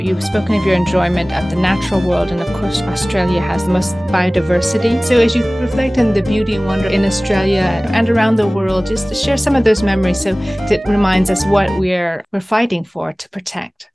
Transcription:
0.05 G2 C3 G3 C4 D#4 G4
0.21 G5
0.32 F2 C3 G3 C4 D#4 G4
0.48 C4 D#4 G4 C6
0.59 D#2 C3 G3 C4 D#4 G4
0.75 A#5
0.86 D2 C3 G3 C4 D#4 G4
1.03 A5
1.13 C2 C3 G3 C4 D#4 G4
1.30 G5
1.40 D#2 C3 G3 C4 D#4 G4
1.56 C4 D#4 G4 C6
1.66 A#1 C3 G3 C4 D#4 G4
1.84 A5
1.93 C2 C3 G3 C4 D#4 G4
2.11 G5
2.20 G1 D3 G3 A#3 D4 G4
2.38 D5
2.47 A1 D3 G3 A#3 D4 G4 A4
2.62 A#3 D4 G4 G5
2.73 A#1 D3 G3 A#3 D4 G4 F5
2.90 G5
3.00 C2 D3 G3 A#3 D4 G4 A5
3.16 A#5
3.27 D2 D3 G3 A#3 D4 G4
3.53 D#2 D3 G3 A#3 D4 G4 A#4
3.69 A#3 D4 G4 C5
3.81 F2 D3 G3 A#3 D4 G4 D5
4.08 G2 D3 G3 A#3 D4 G4 C5
4.35 D#2 D#3 A#3 C#4 G4 A#4
4.53 C#5
4.63 G2 D#3 A#3 C#4 G4 A#4
4.78 C#4 G4 A#4 F5
4.89 F2 D#3 A#3 C#4 G4 A#4
5.06 D#5
5.16 D#2 D#3 A#3 C#4 G4 A#4
5.34 D5
5.43 D2 D3 A3 C4 F#4 A4
5.70 C2 D3 A3 C4 F#4 A4 C5
5.86 C4 F#4 A4
5.97 A1 D3 A3 C4 F#4 A4 D5
6.24 F#1 D3 A3 C4 F#4 A4 C5
6.40 A4
6.51 G1 D3 G3 A#3 D4 G4 A#4
6.69 D#5
6.79 A1 D3 G3 A#3 D4 G4
6.94 A#3 D4 G4 A5
7.06 A#1 D3 G3 A#3 D4 G4 C5
7.25 G5
7.34 C2 D3 G3 A#3 D4 G4
7.52 F#5
7.60 D2 D3 A3 C4 F#4 A4 D5
7.87 F#2 D3 A3 C4 F#4 A4 C5
8.02 C4 F#4 A4
8.15 A2 D3 A3 C4 F#4 A4
8.41 G#2 D3 A3 C4 F#4 A4
8.68 G1 D3 G3 A#3 D4 G4
8.84 A#4
8.95 D3 G3 A#3 D4 G4 D5
9.11 A#3 D4 G4 C5
9.23 D2 D3 G3 A#3 D4 G4 D5
9.50 D3 G3 A#3 D4 G4
9.65 A#4
9.77 C2 C3 G3 C4 D#4 G4 D5
9.92 C5
10.03 C3 G3 C4 D#4 G4 D5
10.19 C4 D#4 G4
10.31 G1 C3 G3 C4 D#4 G4
10.47 D5
10.58 C3 G3 C4 D#4 G4 F5
10.73 D#5
10.85 G1 D3 G3 A#3 D4 G4 G5
11.13 D3 G3 A#3 D4 G4
11.28 A#3 D4 G4 F5
11.39 D2 D3 G3 A#3 D4 G4 A5
11.55 G5
11.67 D3 G3 A#3 D4 G4 A#5

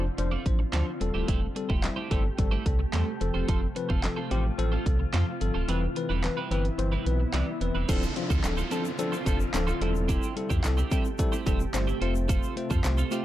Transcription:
Already playing: F1 D3 C4 F4
0.04 muted clean electric guitar stroke
0.18 F1 F3 D4 C5, muted clean electric guitar stroke, closed hi-hat
0.31 C4 F4 A4 D5
0.46 A1 F3 D4 C5, kick, closed hi-hat
0.59 muted clean electric guitar stroke
0.72 D2 F3 C4 D4 F4 A4 C5 D5, snare, clap, closed hi-hat
0.87 muted clean electric guitar stroke
1.00 E1 C3 G3 A3 C4 G4 A4, muted clean electric guitar stroke, closed hi-hat
1.14 D1 A3 E4 G4 C5
1.28 E1 A3 E4 G4 C5, kick, closed hi-hat
1.42 muted clean electric guitar stroke
1.55 G3 C4 A4, muted clean electric guitar stroke, closed hi-hat
1.69 E1 A3 E4 G4 C5, kick
1.83 G3 C4 E4, muted clean electric guitar stroke, snare, clap, closed hi-hat
1.96 A3 E4 G4 C5
2.10 G1 G3 A3 C4 E4 G4 A4 C5, kick, closed hi-hat
2.24 muted clean electric guitar stroke
2.38 G1 G3 C4 A4, muted clean electric guitar stroke, kick, closed hi-hat
2.51 A3 E4 G4 C5
2.65 C2 G3 C4 A4, muted clean electric guitar stroke, kick, closed hi-hat
2.79 muted clean electric guitar stroke
2.93 E2 G3 A3 C4 E4 G4 A4 C5, snare, clap, closed hi-hat
3.06 muted clean electric guitar stroke
3.20 F1 F3 C4 F4 A4, muted clean electric guitar stroke, closed hi-hat
3.34 E1 C4 F4 A4 C5
3.48 F1 C4 F4 A4 C5, kick, closed hi-hat
3.62 muted clean electric guitar stroke
3.75 F3 C4 B4, muted clean electric guitar stroke, closed hi-hat
3.89 F1 C4 F4 A4 C5, kick
4.04 F3 C4 A4, snare, clap, closed hi-hat
4.16 C4 F4 A4 C5
4.30 A1 F3 C4 F4 G4 A4 C5, closed hi-hat
4.44 muted clean electric guitar stroke
4.58 A1 F3 C4 A4, muted clean electric guitar stroke, closed hi-hat
4.72 C4 F4 A4 C5
4.86 C2 F3 C4 A4, muted clean electric guitar stroke, kick, closed hi-hat
4.99 muted clean electric guitar stroke
5.13 F2 F3 C4 F4 A4 C5, snare, clap, closed hi-hat
5.27 muted clean electric guitar stroke
5.41 G1 F3 C4 A4, muted clean electric guitar stroke, closed hi-hat
5.54 D1 C4 F4 A4 C5
5.68 E1 E3 G3 B3 C4 E4 B4, closed hi-hat
5.82 muted clean electric guitar stroke
5.96 E3 C4 B4, muted clean electric guitar stroke, closed hi-hat
6.09 E1 G3 C4 E4 B4
6.23 E3 C4 B4, muted clean electric guitar stroke, snare, clap, closed hi-hat
6.37 G3 C4 E4 B4
6.50 G1 E3 G3 C4 E4 B4, closed hi-hat
6.64 muted clean electric guitar stroke, closed hi-hat
6.78 G1 E3 C4 C5, muted clean electric guitar stroke, closed hi-hat
6.92 G3 C4 E4 B4
7.06 B1 E3 C4 B4, muted clean electric guitar stroke, closed hi-hat
7.20 muted clean electric guitar stroke
7.33 C2 E3 G3 C4 E4 B4 D5, snare, clap, closed hi-hat
7.47 muted clean electric guitar stroke
7.61 E1 E3 C4 B4, muted clean electric guitar stroke, closed hi-hat
7.75 E1 G3 C4 E4 B4
7.88 D1 D3 F3 C4 D4 F4 A4 C5, kick, closed hi-hat, crash, downlifter, shaker
8.03 shaker
8.16 F3 C4 D4 F4, muted clean electric guitar stroke, closed hi-hat
8.30 D2 C4 F4 A4 C5, kick, shaker
8.44 D1 F3 C4 D4 A4, muted clean electric guitar stroke, snare, clap, closed hi-hat, shaker
8.57 C4 F4 A4 C5, shaker
8.71 F3 C4 D4 F4 A4 C5, closed hi-hat, shaker
8.85 muted clean electric guitar stroke, shaker
8.98 F3 C4 D4 A4, muted clean electric guitar stroke, closed hi-hat, shaker
9.12 C4 F4 A4 C5, shaker
9.26 F1 F3 C4 D4 F4 A4 C5, kick, closed hi-hat, shaker
9.40 muted clean electric guitar stroke, shaker
9.53 D1 F3 C4 D4 A4, muted clean electric guitar stroke, snare, clap, closed hi-hat, shaker
9.67 C4 F4 A4 C5, shaker
9.81 E1 C3 G3 A3 C4 E4 G4 A4 C5, closed hi-hat
9.94 muted clean electric guitar stroke, shaker
10.08 C4 E4 G4 C5, kick, closed hi-hat, shaker
10.23 shaker
10.36 G3 C4 E4 A4, muted clean electric guitar stroke, closed hi-hat
10.49 E2 C4 E4 G4 C5, kick, shaker
10.64 C2 G3 C4 E4 A4, muted clean electric guitar stroke, snare, clap, closed hi-hat, shaker
10.77 C4 E4 G4 C5, shaker
10.91 G3 C4 E4 G4 A4 C5, kick, closed hi-hat, shaker
11.05 muted clean electric guitar stroke, shaker
11.18 G3 C4 E4 A4, muted clean electric guitar stroke, kick, closed hi-hat, shaker
11.32 C4 E4 G4 C5, shaker
11.46 E1 G3 C4 E4 G4 A4 C5, kick, closed hi-hat, shaker
11.60 muted clean electric guitar stroke, shaker
11.74 G1 G3 C4 E4 C5, muted clean electric guitar stroke, snare, clap, closed hi-hat, shaker
11.87 C4 E4 G4 C5, shaker
12.01 F1 A3 C4 F4 A4 C5, closed hi-hat
12.15 muted clean electric guitar stroke, shaker
12.28 C4 F4 A4 C5, kick, closed hi-hat, shaker
12.43 shaker
12.56 A3 C4 F4 C5, muted clean electric guitar stroke, closed hi-hat
12.70 F2 C4 F4 A4 C5, kick, shaker
12.84 C2 A3 C4 F4 C5, muted clean electric guitar stroke, snare, clap, closed hi-hat, shaker
12.97 C4 F4 A4 C5, shaker
13.11 A3 C4 F4 G4 A4 C5, closed hi-hat, shaker

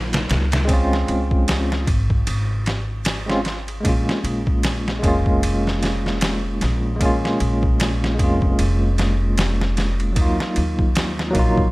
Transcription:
Already playing: A#1 F#3 A#3 D#4 F4
0.13 snare, ride
0.29 C#2, snare, ride
0.52 snare, ride
0.65 G#3 C4, ride
0.69 C#4, kick
0.73 F4
0.93 snare
1.08 C#2, ride
1.31 kick
1.48 snare, ride
1.72 snare
1.87 G#1, kick, ride
2.10 kick
2.27 G#1, ride
2.66 snare, ride
3.05 snare, ride
3.26 G#3 C4 C#4, snare
3.31 F4
3.45 snare, ride
3.68 ride
3.80 G#3 A#3
3.85 A#1 C#4, kick, ride
3.89 F4
4.09 snare
4.24 A#1, ride
4.47 kick
4.63 snare, ride
4.88 snare
4.99 G#3 A#3
5.03 F1 C#4, kick, ride
5.08 F4
5.26 kick
5.43 ride
5.67 snare
5.83 snare, ride
6.06 snare
6.21 snare, ride
6.61 A#1, snare, ride
6.96 G#3 A#3
7.01 C#4, kick, ride
7.05 F4
7.25 snare
7.40 A#1, ride
7.63 kick
7.80 snare, ride
8.04 snare
8.15 G#3 A#3
8.19 F1 C#4, kick, ride
8.24 F4
8.42 kick
8.59 F1, ride
8.98 snare, ride
9.38 snare, ride
9.61 snare
9.77 snare, ride
10.00 ride
10.12 F#3 A#3, kick, ride
10.17 D#2 D#4
10.21 F4
10.40 snare
10.56 D#2, ride
10.79 kick
10.95 snare, ride
11.19 snare
11.30 F#3 A#3
11.35 A#1 D#4, kick, ride
11.39 F4
11.57 kick

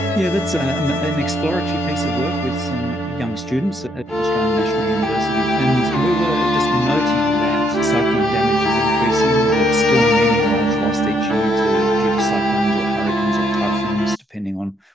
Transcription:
Already playing: G2 C#4 A4 E5
0.22 F2 D4 A4 E5
1.20 F5
4.09 D2 F4 A4 F5
4.57 E4
5.03 G4 G5
5.94 D4 F4 A5
6.86 D4 F4
7.31 F4
7.75 D2 E4 G4 G5
8.21 G4
8.65 E4 A#5
9.09 A4 A5
9.52 D4 A#4 G5
9.95 F5
10.39 D4 G5
11.29 C#2 E4 A4
11.74 F4
12.18 E4 G4
12.64 E4
13.08 F4 A5
13.98 E4 F4 A5

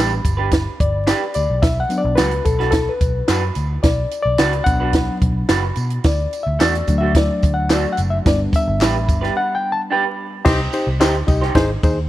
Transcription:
Already playing: A1 G3 B3 D4 G4 B4
0.25 G1, kick, closed hi-hat, tambourine
0.37 D4 G4 B4
0.51 kick, snare, closed hi-hat, tambourine
0.80 G1 D5, kick, closed hi-hat
1.07 D4 G4 B4, snare, clap, closed hi-hat, tambourine
1.34 D2 D5, closed hi-hat, tambourine
1.50 B1
1.62 B1 E5, kick, snare, closed hi-hat, tambourine
1.80 F#5
1.89 F#3 B3 D4, closed hi-hat, tambourine
1.98 D5
2.05 B1
2.15 C#2 D4 F#4 B4, snare, clap, closed hi-hat, tambourine
2.31 closed hi-hat
2.45 B1 A4, kick, closed hi-hat, tambourine
2.59 D4 F#4 B4, snare
2.71 A4, kick, snare, closed hi-hat
2.89 B4
3.01 B1, kick, closed hi-hat, tambourine
3.28 F#2 D4 F#4 B4, snare, clap, closed hi-hat, tambourine
3.55 D2, closed hi-hat, tambourine
3.83 B1 D5, kick, snare, closed hi-hat, tambourine
4.11 closed hi-hat, tambourine
4.22 B1 D5
4.38 C#2 D4 F#4 B4, snare, clap, closed hi-hat, tambourine
4.53 closed hi-hat
4.64 B1 F#3 B3 D4 F#5, kick, closed hi-hat, tambourine
4.80 D4 F#4 B4
4.93 kick, snare, closed hi-hat
5.22 B1, kick, closed hi-hat
5.49 F#1 D4 F#4 B4, snare, clap, closed hi-hat, tambourine
5.76 B2, closed hi-hat, tambourine
5.90 closed hi-hat
6.04 D2 D5, kick, snare, closed hi-hat, tambourine
6.33 closed hi-hat, tambourine
6.43 D2 E5
6.59 E2 A3 D4 F#4 D5, snare, clap, closed hi-hat, tambourine
6.75 closed hi-hat
6.87 D2 F#3 A3 D4, kick, closed hi-hat, tambourine
6.98 D4 F#4 E5
7.02 A3
7.15 D5, kick, snare, closed hi-hat
7.43 D2, kick, closed hi-hat, tambourine
7.54 F#5
7.70 A3 D4 F#4 D5, snare, clap, closed hi-hat, tambourine
7.92 F#5
7.97 F#1, closed hi-hat, tambourine
8.10 E5
8.25 G1 G3 B3 D4 D5, kick, snare, closed hi-hat, tambourine
8.53 E5, kick, closed hi-hat, tambourine
8.67 G1
8.81 A1 D4 G4 B4, snare, clap, closed hi-hat, tambourine
9.09 G1, kick, closed hi-hat, tambourine
9.21 D4 G4 B4, snare
9.37 F#5
9.55 G5
9.72 A5
9.90 D4 G4 B4 G5
10.45 C2 C4 D#4 G4 C5, kick, snare, crash, tambourine
10.73 D#4 G4 C5, ride, tambourine
10.87 C2
11.00 D2 D#4 G4 C5, snare, clap, ride, tambourine
11.15 ride
11.27 C2 D#4 G4 D#5, kick, ride, tambourine
11.41 D#4 G4 C5, snare
11.55 G#1 D#4 G#4 C5, kick, snare, ride
11.83 D#2 D#4 G#4 C5, kick, ride, tambourine

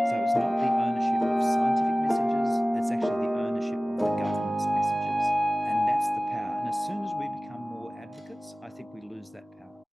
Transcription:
Already playing: A#1 A#2 A#3 C#4 F4 C#5 D#5 F5
0.35 A#1 A#2 A#3 F4 G4 D#5 G5
1.21 A#3 F4 G4 D#5
2.09 A#3 F4 G4 F5
3.02 A#3 F4 G4 D#5
3.98 G#1 C4 D#4 G#4 G#5
4.03 D#5

